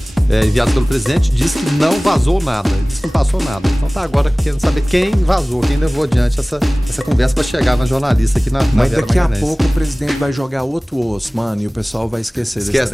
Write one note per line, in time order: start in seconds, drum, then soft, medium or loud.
0.06 closed hi-hat medium
0.06 shaker medium
0.06 shaker soft
0.17 kick loud
0.17 closed hi-hat medium
0.17 shaker medium
0.17 shaker soft
0.31 closed hi-hat soft
0.31 shaker soft
0.42 kick medium
0.42 cross-stick medium
0.42 open hi-hat loud
0.42 ride medium
0.42 shaker medium
0.56 closed hi-hat medium
0.56 shaker medium
0.56 shaker soft
0.67 kick loud
0.67 snare loud
0.67 closed hi-hat medium
0.67 shaker medium
0.67 shaker soft
0.81 closed hi-hat soft
0.81 shaker soft
0.92 open hi-hat medium
0.92 ride medium
0.92 shaker medium
1.06 cross-stick medium
1.06 closed hi-hat medium
1.06 shaker medium
1.06 shaker soft
1.16 kick loud
1.16 closed hi-hat medium
1.16 shaker medium
1.16 shaker soft
1.31 closed hi-hat soft
1.31 shaker soft
1.41 snare medium
1.41 open hi-hat loud
1.41 ride medium
1.41 shaker medium
1.55 snare medium
1.55 closed hi-hat medium
1.55 shaker medium
1.55 shaker soft
1.66 snare medium
1.66 closed hi-hat medium
1.66 shaker medium
1.66 shaker soft
1.80 snare medium
1.80 closed hi-hat soft
1.80 shaker soft
1.91 snare loud
1.91 open hi-hat medium
1.91 ride medium
1.91 shaker medium
2.04 snare medium
2.04 closed hi-hat medium
2.04 shaker medium
2.04 shaker soft
2.15 kick loud
2.15 closed hi-hat medium
2.15 shaker medium
2.29 closed hi-hat soft
2.29 shaker soft
2.40 open hi-hat loud
2.54 closed hi-hat medium
2.54 shaker medium
2.65 kick loud
2.65 snare loud
2.65 closed hi-hat medium
2.65 shaker medium
2.79 closed hi-hat soft
2.79 shaker soft
2.90 open hi-hat medium
3.04 cross-stick medium
3.04 closed hi-hat medium
3.04 shaker medium
3.14 kick loud
3.14 closed hi-hat medium
3.29 closed hi-hat soft
3.29 shaker soft
3.39 snare medium
3.39 open hi-hat loud
3.54 closed hi-hat medium
3.54 shaker medium
3.64 kick loud
3.64 snare loud
3.64 closed hi-hat medium
3.78 closed hi-hat soft
3.78 shaker soft
3.89 open hi-hat medium
4.03 closed hi-hat medium
4.03 shaker medium
4.14 kick loud
4.14 closed hi-hat soft
4.14 shaker medium
4.28 closed hi-hat soft
4.28 shaker soft
4.38 kick medium
4.38 open hi-hat loud
4.53 closed hi-hat medium
4.53 shaker medium
4.63 kick loud
4.63 snare loud
4.63 closed hi-hat medium
4.77 closed hi-hat soft
4.77 shaker soft
4.88 open hi-hat medium
5.02 cross-stick medium
5.02 closed hi-hat medium
5.02 shaker medium
5.13 kick loud
5.13 closed hi-hat medium
5.27 closed hi-hat soft
5.27 shaker soft
5.37 open hi-hat loud
5.52 closed hi-hat medium
5.52 shaker medium
5.62 kick loud
5.62 snare loud
5.62 closed hi-hat soft
5.77 closed hi-hat soft
5.87 open hi-hat loud
6.01 closed hi-hat soft
6.01 shaker medium
6.12 kick loud
6.12 closed hi-hat soft
6.26 closed hi-hat soft
6.26 shaker soft
6.37 open hi-hat loud
6.51 closed hi-hat soft
6.51 shaker medium
6.62 kick loud
6.62 snare loud
6.62 closed hi-hat soft
6.76 closed hi-hat soft
6.87 open hi-hat loud
7.01 cross-stick medium
7.01 closed hi-hat medium
7.11 kick loud
7.11 closed hi-hat soft
7.26 closed hi-hat soft
7.36 snare medium
7.36 open hi-hat loud
7.50 closed hi-hat soft
7.61 kick loud
7.61 snare loud
7.61 closed hi-hat medium
7.75 closed hi-hat soft
7.86 open hi-hat loud
8.00 closed hi-hat soft
8.10 kick loud
8.10 closed hi-hat soft
8.24 closed hi-hat soft
8.35 kick medium
8.35 open hi-hat loud
8.49 closed hi-hat soft
8.60 kick loud
8.60 snare loud
8.60 closed hi-hat soft
8.74 closed hi-hat soft
8.85 open hi-hat loud
8.99 cross-stick medium
8.99 closed hi-hat soft
9.10 kick loud
9.10 closed hi-hat soft
9.24 closed hi-hat soft
9.35 open hi-hat loud
9.49 closed hi-hat soft
9.60 kick loud
9.60 snare loud
9.60 closed hi-hat soft
9.74 closed hi-hat soft
9.84 open hi-hat loud
9.99 closed hi-hat soft
10.09 snare loud
10.09 clap medium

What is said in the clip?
é, enviados pelo presidente, disse que não vazou nada. Ele disse que não passou nada. Então tá agora querendo saber quem vazou, quem levou adiante essa, essa conversa para chegar na jornalista aqui na, na Mas daqui Magalhães. a pouco o presidente vai jogar outro osso, mano, e o pessoal vai esquecer Esquece